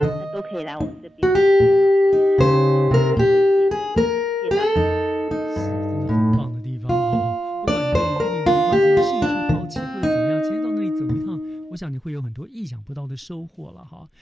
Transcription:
0.03 0.77 D#3 medium
0.03 2.40 D#5 soft
0.81 1.22 D#4 medium
1.23 1.34 F#4 medium
1.35 2.93 G4 medium
1.60 2.34 A#2 medium
2.13 3.15 D#4 soft
2.38 2.91 C#3 medium
2.38 3.19 C5 loud
2.91 3.16 C3 medium
2.91 3.09 A#4 medium
3.17 3.92 A#2 medium
3.17 3.71 G4 medium
3.71 3.97 G#4 medium
3.96 4.71 A#3 medium
3.96 4.51 A#4 medium
4.51 6.35 A4 medium
4.76 5.50 F2 medium
4.76 5.30 D#4 soft
5.31 6.32 D#4 soft
5.56 6.08 G2 medium
6.09 6.35 A2 medium
6.33 7.08 A#2 medium
6.89 7.67 F4 soft
7.13 7.87 A#3 medium
7.68 8.46 D4 soft
7.68 7.94 D5 medium
7.92 8.67 F2 medium
7.92 8.21 C5 medium
8.20 8.46 A#4 medium
8.46 9.21 D4 soft
8.46 8.73 F4 medium
8.72 9.46 A#3 medium
8.72 8.99 G4 medium
8.97 9.24 F4 medium
9.22 9.50 D4 medium
9.49 10.24 D#3 medium
9.76 10.03 C4 medium
10.03 11.62 D#4 medium
11.09 11.77 A#2 medium

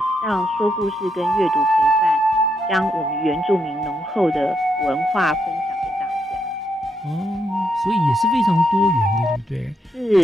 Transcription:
0.00 0.29 C6 medium
0.30 0.75 A#5 medium
1.22 2.56 A5 medium
2.59 3.09 F5 soft
3.08 4.09 F#5 soft
4.10 5.24 F#5 medium
5.22 6.91 G5 soft
7.50 9.02 A#5 medium
9.01 9.07 A5 medium
9.06 9.25 G5 medium
9.23 9.36 D#5 medium

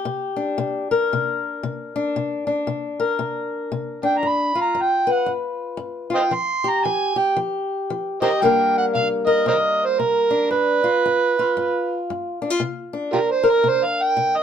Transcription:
0.00 0.91 G4 medium
0.05 0.54 C3 medium
0.36 1.95 D4 medium
0.58 1.07 C3 medium
0.91 2.14 A#4 medium
1.13 1.60 C3 medium
1.63 2.12 C3 medium
1.96 2.46 D4 medium
2.16 2.64 C3 medium
2.47 4.02 D4 medium
2.67 3.16 C3 medium
3.00 4.22 A#4 medium
3.19 3.68 C3 medium
3.72 4.20 C3 medium
4.03 4.55 D4 medium
4.03 4.19 G5 medium
4.17 4.30 A#5 medium
4.23 4.72 G2 medium
4.28 4.61 B5 loud
4.55 6.09 F4 medium
4.61 4.83 A#5 medium
4.75 5.24 G2 medium
4.82 5.13 G5 medium
5.07 6.30 B4 medium
5.12 5.31 F#5 medium
5.26 5.76 G2 medium
5.77 6.27 G2 medium
6.10 6.29 F4 medium
6.15 6.21 C5 medium
6.15 6.23 D#5 medium
6.15 6.36 G5 medium
6.31 6.80 F3 medium
6.31 6.71 C6 medium
6.64 7.16 G4 medium
6.69 6.86 A#5 medium
6.84 7.33 F3 medium
6.84 7.19 G#5 medium
7.16 8.21 G4 medium
7.16 7.38 G5 medium
7.36 7.85 F3 medium
7.90 8.38 F3 medium
8.22 8.45 G4 medium
8.22 8.31 A#4 medium
8.22 8.29 C5 medium
8.22 8.43 D#5 medium
8.41 8.90 C3 medium
8.41 10.87 G3 medium
8.41 10.52 A#3 medium
8.41 8.98 D4 medium
8.41 9.26 A#4 medium
8.41 8.77 G5 loud
8.78 8.86 F#5 medium
8.94 9.43 C3 medium
8.94 9.09 F5 medium
9.27 10.49 A#4 medium
9.27 9.45 D#5 medium
9.46 9.94 C3 medium
9.46 9.56 A#4 medium
9.46 9.54 C5 medium
9.46 9.87 D#5 medium
9.85 10.01 C5 medium
9.99 10.47 C3 medium
9.99 10.51 A#4 medium
10.31 10.83 D4 medium
10.51 10.99 G2 medium
10.51 12.04 B4 medium
10.84 11.36 F4 medium
11.06 11.53 G2 medium
11.39 12.41 F4 medium
11.57 12.05 G2 medium
12.10 12.58 G2 medium
12.42 12.50 D4 medium
12.50 12.61 F4 soft
12.60 13.09 C3 medium
12.93 14.43 D4 medium
13.13 13.61 C3 medium
13.13 13.19 F4 medium
13.13 13.20 G4 medium
13.13 13.33 A#4 medium
13.31 13.52 C5 medium
13.43 14.43 A#4 medium
13.50 13.70 A#4 medium
13.64 14.13 C3 medium
13.69 13.86 C5 medium
13.85 14.04 F5 medium
14.03 14.39 G5 medium
14.17 14.43 C3 medium
14.37 14.43 D#5 medium

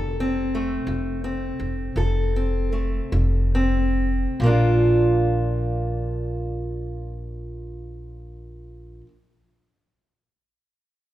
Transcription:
0.00 0.76 F1 medium
0.00 0.47 F2 medium
0.00 1.96 A4 medium
0.20 1.23 C4 medium
0.55 2.71 A3 soft
0.87 1.50 F1 medium
0.87 1.52 F2 medium
1.24 2.34 C4 medium
1.59 1.92 F1 medium
1.96 2.99 F1 medium
1.96 2.65 F2 medium
1.96 4.34 A4 medium
2.36 3.54 C4 medium
2.73 4.34 A3 medium
3.12 4.25 F1 medium
3.12 3.87 F2 medium
3.55 4.40 C4 medium
4.40 9.00 A#1 medium
4.40 9.04 A#2 medium
4.40 9.06 F3 medium
4.40 9.08 A#3 medium
4.46 9.11 D4 medium
4.46 9.12 F4 soft

